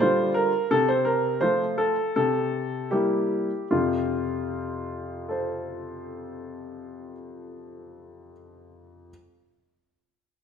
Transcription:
0.00 D3 G3 F4 C5
0.34 A#4
0.71 C3 A4
0.89 C5
1.05 A#4
1.41 F3 A3 F4 C5
1.78 A4
2.16 C3 A4
2.91 G3 A#3 E4 G4
3.71 F2 C3 F4
5.29 A4 C5

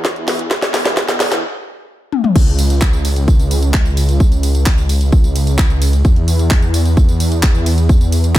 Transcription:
Already playing: E2
0.05 kick, snare, closed hi-hat
0.16 closed hi-hat
0.28 snare, open hi-hat
0.39 closed hi-hat
0.51 kick, snare, closed hi-hat
0.62 snare, closed hi-hat
0.74 snare, open hi-hat
0.86 snare, closed hi-hat
0.97 kick, snare, closed hi-hat
1.09 snare, closed hi-hat
1.20 snare, open hi-hat
1.32 snare, closed hi-hat
2.12 high tom
2.24 mid tom
2.36 C#2, kick, closed hi-hat, crash, tambourine
2.47 closed hi-hat
2.59 open hi-hat, ride, tambourine
2.70 closed hi-hat, tambourine
2.81 kick, clap, closed hi-hat, tambourine
2.93 closed hi-hat, tambourine
3.05 open hi-hat, ride, tambourine
3.16 closed hi-hat, tambourine
3.28 kick, closed hi-hat, tambourine
3.39 closed hi-hat, tambourine
3.51 open hi-hat, ride, tambourine
3.63 closed hi-hat, tambourine
3.74 kick, clap, tambourine
3.86 closed hi-hat, tambourine
3.97 open hi-hat, ride, tambourine
4.09 closed hi-hat, tambourine
4.20 kick, closed hi-hat, tambourine
4.32 closed hi-hat, tambourine
4.43 open hi-hat, ride, tambourine
4.55 closed hi-hat, tambourine
4.66 kick, clap, tambourine
4.78 closed hi-hat, tambourine
4.89 open hi-hat, ride, tambourine
5.01 closed hi-hat, tambourine
5.12 kick, closed hi-hat, tambourine
5.24 closed hi-hat, tambourine
5.36 open hi-hat, ride, tambourine
5.47 closed hi-hat, tambourine
5.58 kick, clap, closed hi-hat, tambourine
5.70 closed hi-hat, tambourine
5.82 open hi-hat, ride, tambourine
5.93 closed hi-hat, tambourine
6.05 E2, kick, closed hi-hat, tambourine
6.16 closed hi-hat
6.28 open hi-hat, ride, tambourine
6.39 closed hi-hat, tambourine
6.51 kick, clap, closed hi-hat, tambourine
6.62 closed hi-hat, tambourine
6.74 open hi-hat, ride, tambourine
6.86 closed hi-hat, tambourine
6.97 kick, closed hi-hat, tambourine
7.09 closed hi-hat, tambourine
7.20 open hi-hat, ride, tambourine
7.32 closed hi-hat, tambourine
7.43 kick, clap, tambourine
7.55 closed hi-hat, tambourine
7.66 open hi-hat, ride, tambourine
7.78 closed hi-hat, tambourine
7.89 kick, closed hi-hat, tambourine
8.01 closed hi-hat, tambourine
8.12 open hi-hat, ride, tambourine
8.24 closed hi-hat, tambourine

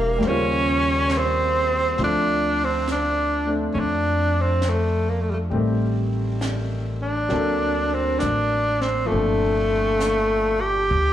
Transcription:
Already playing: E1 G3 A#3 D4 E4 F#4
0.18 D#2 G3 A#3
0.22 C5, brush sweep, snare
0.27 C#3 C#4 F4
1.10 snare, hi-hat pedal
1.18 C4
1.98 D2 F3 A3 C4 D4 F4, brush sweep, snare
2.04 D4
2.65 C4
2.88 snare, hi-hat pedal
2.92 D4
3.46 A3 C4 D4
3.74 F2 C#4, brush sweep
3.80 D4
4.41 C4
4.62 snare, hi-hat pedal
4.69 A3
5.10 A#3
5.21 A3
5.30 G3 A3
5.50 A1 G3 A3 C4, brush sweep
5.54 D#3 G4
6.41 snare, hi-hat pedal
7.02 D4
7.28 D2 F#3 A#3 C4 D4, brush sweep, snare
7.34 A4
7.94 C4
8.19 A1 D4, snare, hi-hat pedal
8.81 C4, snare
9.05 A#2 F3 A3
9.11 G1 C4 D4, brush sweep
9.16 A4
10.00 snare, hi-hat pedal
10.61 G4
10.91 D2, brush sweep

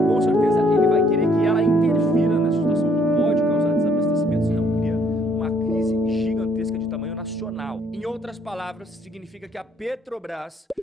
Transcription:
Already playing: A2 E3 A3 C#4 F#4
0.34 E3 A3 C#4 G#4
0.77 E3 A3 C#4 F#4
1.18 A2 E4
1.65 E3 G#3 B3
1.88 D4
2.13 E3 G#3 B3 E4
2.63 E3 G#3 B3 D4
3.16 E3 G#3 B3
3.75 E3 G#3 B3
4.25 A1 E2 A3
5.68 E4 A4 C#5

